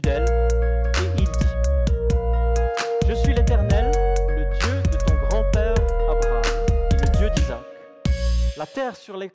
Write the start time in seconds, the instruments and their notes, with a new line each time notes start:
0.04 808-style bass A#1, harp A#4, soft synth lead F5, kick, closed hi-hat
0.27 harp C#5, closed hi-hat
0.50 closed hi-hat
0.62 harp C#5
0.85 harp C#5
0.95 808-style bass F2, clap, closed hi-hat
1.18 808-style bass A#1, soft synth lead C#5, harp D#5, kick, closed hi-hat
1.26 closed hi-hat
1.34 closed hi-hat
1.41 808-style bass A#1, harp C#5, kick, closed hi-hat
1.64 808-style bass C#2, closed hi-hat
1.76 808-style bass A#1
1.87 808-style bass A#1, harp A#4, kick, closed hi-hat
2.10 808-style bass A#1, harp B4, soft synth lead F5, kick, closed hi-hat
2.33 harp A#4
2.56 harp G#4, closed hi-hat
2.78 harp A#4, clap, closed hi-hat
3.02 808-style bass A#1, harp D#5, kick, closed hi-hat
3.24 808-style bass A#1, harp C#5, kick, closed hi-hat
3.37 kick
3.47 soft synth lead D#5, kick, closed hi-hat
3.60 808-style bass A#2
3.70 808-style bass F#1, harp A#4, soft synth lead F#5, kick, closed hi-hat
3.93 harp C#5, closed hi-hat
4.16 closed hi-hat
4.28 harp C#5
4.51 harp C#5
4.62 808-style bass F#2, clap, closed hi-hat
4.85 808-style bass F#1, soft synth lead C#5, harp D#5, kick, closed hi-hat
4.92 closed hi-hat
5.00 closed hi-hat
5.08 808-style bass F#1, harp C#5, kick, closed hi-hat
5.31 closed hi-hat
5.54 808-style bass D#1, harp A#4, kick, closed hi-hat
5.76 808-style bass D#1, harp B4, soft synth lead F5, kick, cross-stick, closed hi-hat
5.89 closed hi-hat
5.99 harp A#4
6.22 harp G#4, closed hi-hat
6.45 harp A#4, clap, closed hi-hat
6.68 808-style bass D#1, harp D#5, kick, closed hi-hat
6.91 808-style bass D#1, harp C#5, kick, closed hi-hat
6.99 closed hi-hat
7.03 kick, cross-stick, closed hi-hat
7.14 soft synth lead D#5, kick, open hi-hat
7.37 808-style bass A#1, harp C#5, soft synth lead C#5, kick, snare
8.05 808-style bass A#1, harp C#5, soft synth lead C#5, kick, crash